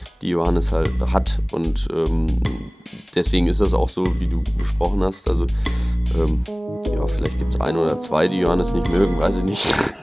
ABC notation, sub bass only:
X:1
M:4/4
L:1/16
Q:"Swing 16ths" 1/4=75
K:G#m
V:1 name="Sub bass" clef=bass
z2 G,,,2 B,,,2 G,,, z F,,, z G,,, A,,, z4 | G,,,2 A,,, z A,,,2 G,,,2 F,,, z A,,, G,,, A,,,4 | z2 G,,,2 B,,,2 z4 E,,,2 F,,,3 z |]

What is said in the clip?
die Johannes halt hat. Und ähm, deswegen ist das auch so, wie du besprochen hast. Also, ähm, ja, vielleicht gibt es ein oder zwei, die Johannes nicht mögen, weiß ich nicht.